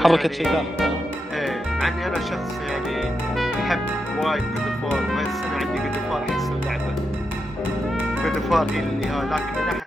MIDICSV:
0, 0, Header, 1, 6, 480
1, 0, Start_track
1, 0, Key_signature, -4, "major"
1, 0, Tempo, 343249
1, 1582, Time_signature, 4, 2, 24, 8
1, 13703, End_track
2, 0, Start_track
2, 0, Title_t, "Trumpet"
2, 0, Program_c, 0, 56
2, 621, Note_on_c, 0, 70, 93
2, 736, Note_off_c, 0, 70, 0
2, 1101, Note_on_c, 0, 70, 96
2, 1216, Note_off_c, 0, 70, 0
2, 2074, Note_on_c, 0, 68, 70
2, 2292, Note_off_c, 0, 68, 0
2, 2302, Note_on_c, 0, 70, 88
2, 2542, Note_on_c, 0, 65, 71
2, 2563, Note_off_c, 0, 70, 0
2, 3267, Note_on_c, 0, 66, 75
2, 3288, Note_off_c, 0, 65, 0
2, 3992, Note_on_c, 0, 70, 86
2, 4013, Note_off_c, 0, 66, 0
2, 4228, Note_off_c, 0, 70, 0
2, 4466, Note_on_c, 0, 69, 75
2, 4685, Note_off_c, 0, 69, 0
2, 4693, Note_on_c, 0, 71, 111
2, 4939, Note_on_c, 0, 68, 90
2, 4960, Note_off_c, 0, 71, 0
2, 5652, Note_off_c, 0, 68, 0
2, 5661, Note_on_c, 0, 70, 80
2, 6384, Note_on_c, 0, 75, 82
2, 6405, Note_off_c, 0, 70, 0
2, 6624, Note_off_c, 0, 75, 0
2, 6871, Note_on_c, 0, 70, 83
2, 7091, Note_off_c, 0, 70, 0
2, 7101, Note_on_c, 0, 72, 100
2, 7344, Note_on_c, 0, 66, 86
2, 7365, Note_off_c, 0, 72, 0
2, 8066, Note_on_c, 0, 68, 83
2, 8087, Note_off_c, 0, 66, 0
2, 8785, Note_off_c, 0, 68, 0
2, 8795, Note_on_c, 0, 72, 82
2, 8935, Note_off_c, 0, 72, 0
2, 10944, Note_on_c, 0, 70, 91
2, 11408, Note_on_c, 0, 73, 93
2, 11429, Note_off_c, 0, 70, 0
2, 11655, Note_off_c, 0, 73, 0
2, 12870, Note_on_c, 0, 68, 77
2, 13311, Note_off_c, 0, 68, 0
2, 13362, Note_on_c, 0, 72, 98
2, 13574, Note_off_c, 0, 72, 0
2, 13703, End_track
3, 0, Start_track
3, 0, Title_t, "Grand piano"
3, 0, Program_c, 1, 0
3, 608, Note_on_c, 1, 63, 84
3, 609, Note_on_c, 1, 61, 93
3, 612, Note_on_c, 1, 58, 86
3, 767, Note_off_c, 1, 63, 0
3, 768, Note_off_c, 1, 61, 0
3, 770, Note_off_c, 1, 58, 0
3, 1098, Note_on_c, 1, 61, 92
3, 1099, Note_on_c, 1, 63, 85
3, 1102, Note_on_c, 1, 58, 84
3, 1253, Note_off_c, 1, 61, 0
3, 1254, Note_off_c, 1, 63, 0
3, 1256, Note_off_c, 1, 58, 0
3, 1820, Note_on_c, 1, 58, 80
3, 1822, Note_on_c, 1, 60, 76
3, 1826, Note_on_c, 1, 65, 92
3, 1827, Note_on_c, 1, 63, 75
3, 2493, Note_off_c, 1, 58, 0
3, 2494, Note_off_c, 1, 60, 0
3, 2496, Note_off_c, 1, 65, 0
3, 2497, Note_off_c, 1, 63, 0
3, 2892, Note_on_c, 1, 58, 72
3, 2896, Note_on_c, 1, 63, 63
3, 2898, Note_on_c, 1, 60, 64
3, 2898, Note_on_c, 1, 68, 81
3, 3149, Note_off_c, 1, 58, 0
3, 3151, Note_off_c, 1, 63, 0
3, 3152, Note_off_c, 1, 60, 0
3, 3153, Note_off_c, 1, 68, 0
3, 3258, Note_on_c, 1, 58, 64
3, 3261, Note_on_c, 1, 63, 58
3, 3266, Note_on_c, 1, 60, 56
3, 3270, Note_on_c, 1, 65, 64
3, 3500, Note_off_c, 1, 58, 0
3, 3502, Note_off_c, 1, 63, 0
3, 3504, Note_off_c, 1, 60, 0
3, 3507, Note_off_c, 1, 65, 0
3, 3748, Note_on_c, 1, 58, 66
3, 3750, Note_on_c, 1, 60, 68
3, 3754, Note_on_c, 1, 63, 64
3, 3759, Note_on_c, 1, 66, 75
3, 3997, Note_off_c, 1, 58, 0
3, 3998, Note_off_c, 1, 60, 0
3, 4001, Note_off_c, 1, 63, 0
3, 4003, Note_off_c, 1, 66, 0
3, 4106, Note_on_c, 1, 60, 65
3, 4108, Note_on_c, 1, 58, 74
3, 4108, Note_on_c, 1, 63, 73
3, 4117, Note_on_c, 1, 66, 79
3, 4189, Note_off_c, 1, 60, 0
3, 4190, Note_off_c, 1, 58, 0
3, 4190, Note_off_c, 1, 63, 0
3, 4194, Note_off_c, 1, 66, 0
3, 4223, Note_on_c, 1, 58, 62
3, 4228, Note_on_c, 1, 60, 63
3, 4232, Note_on_c, 1, 63, 61
3, 4234, Note_on_c, 1, 66, 72
3, 4463, Note_off_c, 1, 58, 0
3, 4466, Note_off_c, 1, 60, 0
3, 4467, Note_off_c, 1, 63, 0
3, 4468, Note_off_c, 1, 66, 0
3, 4579, Note_on_c, 1, 57, 68
3, 4587, Note_on_c, 1, 61, 66
3, 4591, Note_on_c, 1, 63, 61
3, 4598, Note_on_c, 1, 66, 82
3, 4833, Note_off_c, 1, 57, 0
3, 4837, Note_off_c, 1, 61, 0
3, 4839, Note_off_c, 1, 63, 0
3, 4843, Note_off_c, 1, 66, 0
3, 4955, Note_on_c, 1, 57, 78
3, 4959, Note_on_c, 1, 61, 65
3, 4962, Note_on_c, 1, 63, 68
3, 4965, Note_on_c, 1, 65, 77
3, 5429, Note_off_c, 1, 57, 0
3, 5431, Note_off_c, 1, 61, 0
3, 5433, Note_off_c, 1, 63, 0
3, 5434, Note_off_c, 1, 65, 0
3, 5672, Note_on_c, 1, 56, 72
3, 5675, Note_on_c, 1, 60, 64
3, 5678, Note_on_c, 1, 61, 62
3, 5678, Note_on_c, 1, 65, 78
3, 6340, Note_off_c, 1, 56, 0
3, 6341, Note_off_c, 1, 60, 0
3, 6343, Note_off_c, 1, 61, 0
3, 6343, Note_off_c, 1, 65, 0
3, 6734, Note_on_c, 1, 56, 82
3, 6740, Note_on_c, 1, 60, 70
3, 6744, Note_on_c, 1, 68, 88
3, 6745, Note_on_c, 1, 61, 66
3, 6991, Note_off_c, 1, 56, 0
3, 6994, Note_off_c, 1, 60, 0
3, 6996, Note_off_c, 1, 61, 0
3, 6996, Note_off_c, 1, 68, 0
3, 7100, Note_on_c, 1, 56, 63
3, 7103, Note_on_c, 1, 60, 56
3, 7104, Note_on_c, 1, 61, 62
3, 7110, Note_on_c, 1, 65, 70
3, 7342, Note_off_c, 1, 56, 0
3, 7343, Note_off_c, 1, 60, 0
3, 7344, Note_off_c, 1, 61, 0
3, 7347, Note_off_c, 1, 65, 0
3, 7579, Note_on_c, 1, 54, 73
3, 7581, Note_on_c, 1, 58, 61
3, 7586, Note_on_c, 1, 61, 59
3, 7586, Note_on_c, 1, 65, 81
3, 7834, Note_off_c, 1, 54, 0
3, 7834, Note_off_c, 1, 58, 0
3, 7837, Note_off_c, 1, 61, 0
3, 7837, Note_off_c, 1, 65, 0
3, 7937, Note_on_c, 1, 54, 81
3, 7937, Note_on_c, 1, 58, 69
3, 7940, Note_on_c, 1, 63, 86
3, 7941, Note_on_c, 1, 61, 75
3, 8024, Note_off_c, 1, 58, 0
3, 8025, Note_off_c, 1, 54, 0
3, 8026, Note_off_c, 1, 61, 0
3, 8026, Note_off_c, 1, 63, 0
3, 8050, Note_on_c, 1, 54, 69
3, 8056, Note_on_c, 1, 58, 58
3, 8059, Note_on_c, 1, 63, 75
3, 8060, Note_on_c, 1, 61, 62
3, 8297, Note_off_c, 1, 54, 0
3, 8300, Note_off_c, 1, 58, 0
3, 8301, Note_off_c, 1, 63, 0
3, 8302, Note_off_c, 1, 61, 0
3, 8420, Note_on_c, 1, 58, 70
3, 8422, Note_on_c, 1, 60, 65
3, 8428, Note_on_c, 1, 63, 69
3, 8432, Note_on_c, 1, 66, 84
3, 8674, Note_off_c, 1, 58, 0
3, 8675, Note_off_c, 1, 60, 0
3, 8678, Note_off_c, 1, 63, 0
3, 8680, Note_off_c, 1, 66, 0
3, 8769, Note_on_c, 1, 58, 74
3, 8773, Note_on_c, 1, 60, 72
3, 8778, Note_on_c, 1, 66, 76
3, 8779, Note_on_c, 1, 63, 68
3, 9256, Note_off_c, 1, 58, 0
3, 9258, Note_off_c, 1, 60, 0
3, 9260, Note_off_c, 1, 66, 0
3, 9261, Note_off_c, 1, 63, 0
3, 9494, Note_on_c, 1, 56, 82
3, 9499, Note_on_c, 1, 60, 77
3, 9501, Note_on_c, 1, 63, 78
3, 9507, Note_on_c, 1, 65, 91
3, 10171, Note_off_c, 1, 56, 0
3, 10173, Note_off_c, 1, 60, 0
3, 10174, Note_off_c, 1, 63, 0
3, 10177, Note_off_c, 1, 65, 0
3, 10571, Note_on_c, 1, 56, 90
3, 10578, Note_on_c, 1, 60, 87
3, 10582, Note_on_c, 1, 63, 82
3, 10586, Note_on_c, 1, 67, 101
3, 10829, Note_off_c, 1, 56, 0
3, 10832, Note_off_c, 1, 60, 0
3, 10834, Note_off_c, 1, 63, 0
3, 10836, Note_off_c, 1, 67, 0
3, 10920, Note_on_c, 1, 56, 66
3, 10922, Note_on_c, 1, 60, 57
3, 10930, Note_on_c, 1, 63, 59
3, 10931, Note_on_c, 1, 65, 73
3, 11171, Note_off_c, 1, 56, 0
3, 11172, Note_off_c, 1, 60, 0
3, 11176, Note_off_c, 1, 63, 0
3, 11177, Note_off_c, 1, 65, 0
3, 11414, Note_on_c, 1, 56, 72
3, 11419, Note_on_c, 1, 60, 67
3, 11420, Note_on_c, 1, 61, 68
3, 11427, Note_on_c, 1, 65, 80
3, 11670, Note_off_c, 1, 56, 0
3, 11672, Note_off_c, 1, 60, 0
3, 11673, Note_off_c, 1, 61, 0
3, 11676, Note_off_c, 1, 65, 0
3, 11775, Note_on_c, 1, 60, 86
3, 11777, Note_on_c, 1, 56, 94
3, 11779, Note_on_c, 1, 61, 93
3, 11786, Note_on_c, 1, 67, 101
3, 11863, Note_off_c, 1, 56, 0
3, 11863, Note_off_c, 1, 60, 0
3, 11864, Note_off_c, 1, 61, 0
3, 11868, Note_off_c, 1, 67, 0
3, 11892, Note_on_c, 1, 56, 84
3, 11893, Note_on_c, 1, 60, 76
3, 11900, Note_on_c, 1, 65, 90
3, 11902, Note_on_c, 1, 61, 81
3, 12137, Note_off_c, 1, 56, 0
3, 12137, Note_off_c, 1, 60, 0
3, 12141, Note_off_c, 1, 61, 0
3, 12141, Note_off_c, 1, 65, 0
3, 12243, Note_on_c, 1, 55, 87
3, 12250, Note_on_c, 1, 59, 76
3, 12254, Note_on_c, 1, 64, 100
3, 12255, Note_on_c, 1, 61, 83
3, 12504, Note_off_c, 1, 55, 0
3, 12508, Note_off_c, 1, 59, 0
3, 12510, Note_off_c, 1, 61, 0
3, 12510, Note_off_c, 1, 64, 0
3, 12606, Note_on_c, 1, 55, 91
3, 12611, Note_on_c, 1, 59, 78
3, 12613, Note_on_c, 1, 61, 84
3, 12617, Note_on_c, 1, 67, 102
3, 13093, Note_off_c, 1, 55, 0
3, 13096, Note_off_c, 1, 59, 0
3, 13096, Note_off_c, 1, 61, 0
3, 13099, Note_off_c, 1, 67, 0
3, 13329, Note_on_c, 1, 53, 79
3, 13331, Note_on_c, 1, 58, 71
3, 13334, Note_on_c, 1, 63, 80
3, 13337, Note_on_c, 1, 60, 69
3, 13703, Note_off_c, 1, 53, 0
3, 13703, Note_off_c, 1, 58, 0
3, 13703, Note_off_c, 1, 60, 0
3, 13703, Note_off_c, 1, 63, 0
3, 13703, End_track
4, 0, Start_track
4, 0, Title_t, "Trombone"
4, 0, Program_c, 2, 57
4, 627, Note_on_c, 2, 55, 92
4, 741, Note_off_c, 2, 55, 0
4, 1098, Note_on_c, 2, 55, 86
4, 1215, Note_off_c, 2, 55, 0
4, 13703, End_track
5, 0, Start_track
5, 0, Title_t, "Upright bass"
5, 0, Program_c, 3, 32
5, 621, Note_on_c, 3, 39, 92
5, 800, Note_off_c, 3, 39, 0
5, 1098, Note_on_c, 3, 39, 85
5, 1279, Note_off_c, 3, 39, 0
5, 2298, Note_on_c, 3, 39, 87
5, 2970, Note_off_c, 3, 39, 0
5, 3020, Note_on_c, 3, 36, 82
5, 4142, Note_off_c, 3, 36, 0
5, 4222, Note_on_c, 3, 35, 92
5, 4892, Note_off_c, 3, 35, 0
5, 4938, Note_on_c, 3, 34, 88
5, 6061, Note_off_c, 3, 34, 0
5, 6139, Note_on_c, 3, 46, 91
5, 6811, Note_off_c, 3, 46, 0
5, 6862, Note_on_c, 3, 39, 84
5, 7983, Note_off_c, 3, 39, 0
5, 8054, Note_on_c, 3, 32, 88
5, 8505, Note_off_c, 3, 32, 0
5, 8544, Note_on_c, 3, 36, 74
5, 8767, Note_off_c, 3, 36, 0
5, 8776, Note_on_c, 3, 37, 84
5, 9899, Note_off_c, 3, 37, 0
5, 9975, Note_on_c, 3, 32, 91
5, 10648, Note_off_c, 3, 32, 0
5, 10691, Note_on_c, 3, 34, 83
5, 11816, Note_off_c, 3, 34, 0
5, 11896, Note_on_c, 3, 33, 93
5, 12345, Note_off_c, 3, 33, 0
5, 12370, Note_on_c, 3, 33, 73
5, 12598, Note_off_c, 3, 33, 0
5, 12607, Note_on_c, 3, 32, 85
5, 13703, Note_off_c, 3, 32, 0
5, 13703, End_track
6, 0, Start_track
6, 0, Title_t, "Drums"
6, 625, Note_on_c, 9, 61, 99
6, 626, Note_on_c, 9, 65, 93
6, 632, Note_on_c, 9, 63, 100
6, 765, Note_off_c, 9, 61, 0
6, 766, Note_off_c, 9, 65, 0
6, 772, Note_off_c, 9, 63, 0
6, 1097, Note_on_c, 9, 65, 88
6, 1099, Note_on_c, 9, 63, 86
6, 1102, Note_on_c, 9, 61, 91
6, 1237, Note_off_c, 9, 65, 0
6, 1239, Note_off_c, 9, 63, 0
6, 1242, Note_off_c, 9, 61, 0
6, 1579, Note_on_c, 9, 65, 87
6, 1583, Note_on_c, 9, 60, 64
6, 1588, Note_on_c, 9, 63, 31
6, 1719, Note_off_c, 9, 65, 0
6, 1723, Note_off_c, 9, 60, 0
6, 1728, Note_off_c, 9, 63, 0
6, 1826, Note_on_c, 9, 63, 31
6, 1826, Note_on_c, 9, 65, 61
6, 1966, Note_off_c, 9, 63, 0
6, 1966, Note_off_c, 9, 65, 0
6, 2055, Note_on_c, 9, 60, 51
6, 2069, Note_on_c, 9, 63, 79
6, 2195, Note_off_c, 9, 60, 0
6, 2209, Note_off_c, 9, 63, 0
6, 2300, Note_on_c, 9, 65, 61
6, 2315, Note_on_c, 9, 63, 31
6, 2440, Note_off_c, 9, 65, 0
6, 2455, Note_off_c, 9, 63, 0
6, 2530, Note_on_c, 9, 65, 83
6, 2536, Note_on_c, 9, 60, 65
6, 2551, Note_on_c, 9, 63, 32
6, 2551, Note_on_c, 9, 64, 82
6, 2670, Note_off_c, 9, 65, 0
6, 2675, Note_off_c, 9, 60, 0
6, 2691, Note_off_c, 9, 63, 0
6, 2691, Note_off_c, 9, 64, 0
6, 2777, Note_on_c, 9, 63, 32
6, 2916, Note_off_c, 9, 63, 0
6, 3013, Note_on_c, 9, 60, 63
6, 3013, Note_on_c, 9, 61, 79
6, 3021, Note_on_c, 9, 63, 76
6, 3022, Note_on_c, 9, 65, 76
6, 3153, Note_off_c, 9, 60, 0
6, 3153, Note_off_c, 9, 61, 0
6, 3161, Note_off_c, 9, 63, 0
6, 3162, Note_off_c, 9, 65, 0
6, 3258, Note_on_c, 9, 63, 75
6, 3398, Note_off_c, 9, 63, 0
6, 3495, Note_on_c, 9, 60, 67
6, 3505, Note_on_c, 9, 65, 63
6, 3514, Note_on_c, 9, 63, 32
6, 3635, Note_off_c, 9, 60, 0
6, 3644, Note_off_c, 9, 65, 0
6, 3654, Note_off_c, 9, 63, 0
6, 3755, Note_on_c, 9, 65, 86
6, 3756, Note_on_c, 9, 63, 30
6, 3895, Note_off_c, 9, 65, 0
6, 3896, Note_off_c, 9, 63, 0
6, 3985, Note_on_c, 9, 63, 84
6, 3989, Note_on_c, 9, 60, 55
6, 4125, Note_off_c, 9, 63, 0
6, 4129, Note_off_c, 9, 60, 0
6, 4220, Note_on_c, 9, 63, 33
6, 4230, Note_on_c, 9, 60, 30
6, 4231, Note_on_c, 9, 65, 66
6, 4360, Note_off_c, 9, 63, 0
6, 4370, Note_off_c, 9, 60, 0
6, 4370, Note_off_c, 9, 65, 0
6, 4467, Note_on_c, 9, 63, 32
6, 4469, Note_on_c, 9, 60, 66
6, 4474, Note_on_c, 9, 65, 85
6, 4607, Note_off_c, 9, 63, 0
6, 4609, Note_off_c, 9, 60, 0
6, 4614, Note_off_c, 9, 65, 0
6, 4708, Note_on_c, 9, 60, 30
6, 4720, Note_on_c, 9, 63, 35
6, 4848, Note_off_c, 9, 60, 0
6, 4859, Note_off_c, 9, 63, 0
6, 4943, Note_on_c, 9, 60, 69
6, 4943, Note_on_c, 9, 61, 80
6, 4950, Note_on_c, 9, 65, 64
6, 4951, Note_on_c, 9, 63, 77
6, 5083, Note_off_c, 9, 60, 0
6, 5083, Note_off_c, 9, 61, 0
6, 5090, Note_off_c, 9, 63, 0
6, 5090, Note_off_c, 9, 65, 0
6, 5189, Note_on_c, 9, 60, 32
6, 5196, Note_on_c, 9, 63, 74
6, 5329, Note_off_c, 9, 60, 0
6, 5335, Note_off_c, 9, 63, 0
6, 5421, Note_on_c, 9, 60, 64
6, 5438, Note_on_c, 9, 63, 32
6, 5439, Note_on_c, 9, 65, 92
6, 5561, Note_off_c, 9, 60, 0
6, 5578, Note_off_c, 9, 63, 0
6, 5578, Note_off_c, 9, 65, 0
6, 5670, Note_on_c, 9, 63, 29
6, 5685, Note_on_c, 9, 65, 66
6, 5810, Note_off_c, 9, 63, 0
6, 5824, Note_off_c, 9, 65, 0
6, 5906, Note_on_c, 9, 60, 51
6, 5909, Note_on_c, 9, 63, 88
6, 6046, Note_off_c, 9, 60, 0
6, 6049, Note_off_c, 9, 63, 0
6, 6145, Note_on_c, 9, 63, 35
6, 6153, Note_on_c, 9, 65, 66
6, 6285, Note_off_c, 9, 63, 0
6, 6293, Note_off_c, 9, 65, 0
6, 6382, Note_on_c, 9, 60, 65
6, 6388, Note_on_c, 9, 65, 87
6, 6391, Note_on_c, 9, 63, 35
6, 6391, Note_on_c, 9, 64, 84
6, 6522, Note_off_c, 9, 60, 0
6, 6528, Note_off_c, 9, 65, 0
6, 6531, Note_off_c, 9, 63, 0
6, 6531, Note_off_c, 9, 64, 0
6, 6633, Note_on_c, 9, 63, 35
6, 6633, Note_on_c, 9, 64, 68
6, 6773, Note_off_c, 9, 63, 0
6, 6773, Note_off_c, 9, 64, 0
6, 6869, Note_on_c, 9, 60, 70
6, 6869, Note_on_c, 9, 61, 81
6, 6870, Note_on_c, 9, 63, 75
6, 6872, Note_on_c, 9, 65, 88
6, 6872, Note_on_c, 9, 66, 63
6, 7009, Note_off_c, 9, 60, 0
6, 7009, Note_off_c, 9, 61, 0
6, 7010, Note_off_c, 9, 63, 0
6, 7012, Note_off_c, 9, 65, 0
6, 7012, Note_off_c, 9, 66, 0
6, 7112, Note_on_c, 9, 63, 83
6, 7252, Note_off_c, 9, 63, 0
6, 7350, Note_on_c, 9, 60, 65
6, 7350, Note_on_c, 9, 65, 63
6, 7355, Note_on_c, 9, 63, 33
6, 7490, Note_off_c, 9, 60, 0
6, 7490, Note_off_c, 9, 65, 0
6, 7495, Note_off_c, 9, 63, 0
6, 7591, Note_on_c, 9, 65, 92
6, 7597, Note_on_c, 9, 63, 34
6, 7730, Note_off_c, 9, 65, 0
6, 7737, Note_off_c, 9, 63, 0
6, 7835, Note_on_c, 9, 63, 94
6, 7844, Note_on_c, 9, 60, 56
6, 7975, Note_off_c, 9, 63, 0
6, 7984, Note_off_c, 9, 60, 0
6, 8069, Note_on_c, 9, 65, 70
6, 8073, Note_on_c, 9, 63, 32
6, 8082, Note_on_c, 9, 60, 31
6, 8209, Note_off_c, 9, 65, 0
6, 8212, Note_off_c, 9, 63, 0
6, 8222, Note_off_c, 9, 60, 0
6, 8294, Note_on_c, 9, 65, 86
6, 8312, Note_on_c, 9, 63, 33
6, 8316, Note_on_c, 9, 60, 68
6, 8434, Note_off_c, 9, 65, 0
6, 8452, Note_off_c, 9, 63, 0
6, 8456, Note_off_c, 9, 60, 0
6, 8552, Note_on_c, 9, 63, 33
6, 8554, Note_on_c, 9, 60, 30
6, 8692, Note_off_c, 9, 63, 0
6, 8693, Note_off_c, 9, 60, 0
6, 8787, Note_on_c, 9, 65, 63
6, 8789, Note_on_c, 9, 60, 65
6, 8789, Note_on_c, 9, 61, 85
6, 8794, Note_on_c, 9, 63, 76
6, 8927, Note_off_c, 9, 65, 0
6, 8929, Note_off_c, 9, 60, 0
6, 8929, Note_off_c, 9, 61, 0
6, 8933, Note_off_c, 9, 63, 0
6, 9021, Note_on_c, 9, 60, 32
6, 9041, Note_on_c, 9, 63, 76
6, 9161, Note_off_c, 9, 60, 0
6, 9180, Note_off_c, 9, 63, 0
6, 9264, Note_on_c, 9, 65, 87
6, 9267, Note_on_c, 9, 60, 69
6, 9404, Note_off_c, 9, 65, 0
6, 9407, Note_off_c, 9, 60, 0
6, 9510, Note_on_c, 9, 65, 65
6, 9649, Note_off_c, 9, 65, 0
6, 9749, Note_on_c, 9, 63, 87
6, 9752, Note_on_c, 9, 60, 54
6, 9889, Note_off_c, 9, 63, 0
6, 9891, Note_off_c, 9, 60, 0
6, 9984, Note_on_c, 9, 65, 65
6, 9991, Note_on_c, 9, 63, 31
6, 10124, Note_off_c, 9, 65, 0
6, 10131, Note_off_c, 9, 63, 0
6, 10226, Note_on_c, 9, 65, 92
6, 10232, Note_on_c, 9, 63, 37
6, 10232, Note_on_c, 9, 64, 82
6, 10234, Note_on_c, 9, 60, 70
6, 10365, Note_off_c, 9, 65, 0
6, 10372, Note_off_c, 9, 63, 0
6, 10372, Note_off_c, 9, 64, 0
6, 10374, Note_off_c, 9, 60, 0
6, 10471, Note_on_c, 9, 63, 35
6, 10471, Note_on_c, 9, 64, 70
6, 10611, Note_off_c, 9, 63, 0
6, 10611, Note_off_c, 9, 64, 0
6, 10698, Note_on_c, 9, 65, 88
6, 10708, Note_on_c, 9, 63, 76
6, 10712, Note_on_c, 9, 60, 64
6, 10712, Note_on_c, 9, 61, 80
6, 10838, Note_off_c, 9, 65, 0
6, 10848, Note_off_c, 9, 63, 0
6, 10852, Note_off_c, 9, 60, 0
6, 10852, Note_off_c, 9, 61, 0
6, 10938, Note_on_c, 9, 63, 84
6, 11078, Note_off_c, 9, 63, 0
6, 11179, Note_on_c, 9, 65, 66
6, 11188, Note_on_c, 9, 60, 69
6, 11188, Note_on_c, 9, 63, 32
6, 11319, Note_off_c, 9, 65, 0
6, 11328, Note_off_c, 9, 60, 0
6, 11328, Note_off_c, 9, 63, 0
6, 11427, Note_on_c, 9, 65, 91
6, 11429, Note_on_c, 9, 63, 33
6, 11567, Note_off_c, 9, 65, 0
6, 11569, Note_off_c, 9, 63, 0
6, 11658, Note_on_c, 9, 63, 94
6, 11669, Note_on_c, 9, 60, 59
6, 11798, Note_off_c, 9, 63, 0
6, 11809, Note_off_c, 9, 60, 0
6, 11910, Note_on_c, 9, 65, 63
6, 11912, Note_on_c, 9, 60, 31
6, 11912, Note_on_c, 9, 63, 32
6, 12050, Note_off_c, 9, 65, 0
6, 12052, Note_off_c, 9, 60, 0
6, 12052, Note_off_c, 9, 63, 0
6, 12138, Note_on_c, 9, 63, 35
6, 12147, Note_on_c, 9, 60, 73
6, 12161, Note_on_c, 9, 65, 94
6, 12278, Note_off_c, 9, 63, 0
6, 12287, Note_off_c, 9, 60, 0
6, 12300, Note_off_c, 9, 65, 0
6, 12375, Note_on_c, 9, 63, 34
6, 12388, Note_on_c, 9, 60, 33
6, 12515, Note_off_c, 9, 63, 0
6, 12528, Note_off_c, 9, 60, 0
6, 12621, Note_on_c, 9, 63, 77
6, 12632, Note_on_c, 9, 60, 71
6, 12632, Note_on_c, 9, 61, 83
6, 12635, Note_on_c, 9, 65, 60
6, 12761, Note_off_c, 9, 63, 0
6, 12772, Note_off_c, 9, 60, 0
6, 12772, Note_off_c, 9, 61, 0
6, 12775, Note_off_c, 9, 65, 0
6, 12860, Note_on_c, 9, 63, 79
6, 12879, Note_on_c, 9, 60, 34
6, 13000, Note_off_c, 9, 63, 0
6, 13019, Note_off_c, 9, 60, 0
6, 13104, Note_on_c, 9, 63, 35
6, 13112, Note_on_c, 9, 65, 88
6, 13116, Note_on_c, 9, 60, 73
6, 13244, Note_off_c, 9, 63, 0
6, 13252, Note_off_c, 9, 65, 0
6, 13256, Note_off_c, 9, 60, 0
6, 13348, Note_on_c, 9, 65, 67
6, 13349, Note_on_c, 9, 63, 29
6, 13488, Note_off_c, 9, 65, 0
6, 13489, Note_off_c, 9, 63, 0
6, 13581, Note_on_c, 9, 63, 84
6, 13591, Note_on_c, 9, 60, 56
6, 13703, Note_off_c, 9, 60, 0
6, 13703, Note_off_c, 9, 63, 0
6, 13703, End_track
0, 0, End_of_file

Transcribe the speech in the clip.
حركت يعني شيء داخلك ها إيه مع إني أنا شخص يعني أحب وايد God of War وهاي السنة عندي God of War أحسن لعبة God of War هي اللي ها لكن من ناحية